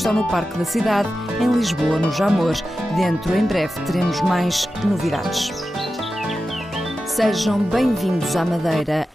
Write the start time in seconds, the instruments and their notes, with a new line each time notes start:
0.04 steel-string acoustic guitar E2, five-string banjo G3, resonator guitar played with a steel bar G4, mandolin E5
0.16 mandolin A5
0.29 steel-string acoustic guitar E3 G3 B3 E4, mandolin B3 E4 B4 G5, five-string banjo E4
0.40 five-string banjo G3, mandolin G5
0.52 steel-string acoustic guitar B2, five-string banjo B3, mandolin F#5
0.67 five-string banjo G4
0.79 steel-string acoustic guitar E3 G3 B3 E4, mandolin B3 E4 B4 G5, five-string banjo E4
0.92 five-string banjo G4
1.03 steel-string acoustic guitar A2, five-string banjo A3, resonator guitar played with a steel bar A4, mandolin E5
1.15 mandolin D5
1.26 steel-string acoustic guitar E3 A3, mandolin A3 E4 C#5 A5, five-string banjo E4
1.30 steel-string acoustic guitar C#4 E4
1.40 five-string banjo A3, steel-string acoustic guitar C#4 E4, mandolin D5
1.52 steel-string acoustic guitar E2, five-string banjo C#4, mandolin E5
1.64 five-string banjo G4, mandolin D5
1.77 steel-string acoustic guitar E3 A3 C#4 E4, mandolin A3 E4 C#5 E5 A5, five-string banjo E4
1.91 five-string banjo G4
2.03 steel-string acoustic guitar E2, five-string banjo G#3, resonator guitar played with a steel bar D5, mandolin F#5
2.16 five-string banjo B3
2.28 steel-string acoustic guitar E3 G#3 B3 E4, mandolin B3 E4 B4 G#5, five-string banjo E4
2.41 five-string banjo G#3, steel-string acoustic guitar B3 E4
2.52 steel-string acoustic guitar B2, five-string banjo B3, mandolin B5
2.64 five-string banjo E4, mandolin A5
2.77 steel-string acoustic guitar E3 G#3 B3 E4, mandolin B3 E4 B4 G#5 B5, five-string banjo E4
2.89 five-string banjo E4, mandolin A5
3.02 steel-string acoustic guitar A2, five-string banjo E4, resonator guitar played with a steel bar C#5
3.15 five-string banjo C#4
3.26 steel-string acoustic guitar E3 A3 C#4 E4, five-string banjo A3, mandolin A3 E4 C#5 F#5 A5
3.39 steel-string acoustic guitar C#4 E4, five-string banjo E4
3.51 steel-string acoustic guitar B2, five-string banjo C#4, mandolin E5
3.64 five-string banjo G4
3.75 steel-string acoustic guitar C#3, mandolin A3 E4 C#5 E5 A5, five-string banjo E4
3.89 five-string banjo C#4
4.01 steel-string acoustic guitar D3, five-string banjo A3, resonator guitar played with a steel bar D5, mandolin F#5
4.13 five-string banjo D4, mandolin A5
4.25 steel-string acoustic guitar D3 A3 D4 F#4, mandolin A3 F#4 D5 A5, five-string banjo D4
4.38 five-string banjo A3, mandolin G5
4.50 steel-string acoustic guitar B2, five-string banjo D4, mandolin F#5
4.63 five-string banjo D4
4.75 steel-string acoustic guitar A2, mandolin A3 F#4 D5 A5, five-string banjo D4
4.87 five-string banjo D4
4.99 steel-string acoustic guitar G2, five-string banjo G3, resonator guitar played with a steel bar B4, mandolin E5
5.12 five-string banjo B3, mandolin D5
5.23 steel-string acoustic guitar D3 G3 B3 G4, five-string banjo G3, mandolin B3 G4 D5 G5
5.37 five-string banjo B3, steel-string acoustic guitar B3 G4, mandolin F#5
5.49 steel-string acoustic guitar D3, five-string banjo D4, mandolin E5
5.62 five-string banjo G4, mandolin D5
5.73 steel-string acoustic guitar D3 G3 B3 G4, five-string banjo G3, mandolin B3 G4 D5 G5
5.86 steel-string acoustic guitar B3 G4, five-string banjo D4
5.98 steel-string acoustic guitar A2, five-string banjo E4, resonator guitar played with a steel bar A4, mandolin E5
6.10 five-string banjo G4, mandolin A5
6.23 steel-string acoustic guitar E3 A3 C#4 E4, mandolin A3 E4 C#5 A5, five-string banjo A3
6.35 five-string banjo E4, mandolin G5
6.47 steel-string acoustic guitar E2, five-string banjo A3, mandolin F#5
6.60 five-string banjo E4, mandolin E5
6.72 steel-string acoustic guitar E3 A3 C#4 E4, mandolin A3 E4 C#5 F#5 A5, five-string banjo A3
6.85 steel-string acoustic guitar C#4 E4, five-string banjo G4, mandolin E5
6.97 steel-string acoustic guitar D3, five-string banjo A3, resonator guitar played with a steel bar F#4, mandolin D5
7.10 five-string banjo D4
7.21 steel-string acoustic guitar D3 A3 D4 F#4, mandolin A3 F#4 D5 A5, five-string banjo A3
7.35 five-string banjo D4
7.47 steel-string acoustic guitar A2, five-string banjo D4
7.60 five-string banjo D4
7.71 steel-string acoustic guitar D3 A3 D4 F#4, five-string banjo A3, mandolin A3 F#4 D5 A5
7.84 five-string banjo D4, steel-string acoustic guitar D4 F#4
7.96 steel-string acoustic guitar D3, five-string banjo D3
8.09 five-string banjo D4
8.20 steel-string acoustic guitar D3 A3 D4 F#4, mandolin A3 F#4 D5 A5, five-string banjo D4
8.33 five-string banjo A3, steel-string acoustic guitar D4 F#4
8.46 steel-string acoustic guitar A2, five-string banjo D4
8.59 five-string banjo D4, mandolin G5
8.71 steel-string acoustic guitar D3 A3 D4 F#4, mandolin A3 F#4 D5 E5 A5, five-string banjo A3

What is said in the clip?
são no Parque da Cidade, em Lisboa, no Jamor. Dentro, em breve, teremos mais novidades. Sejam bem-vindos à Madeira,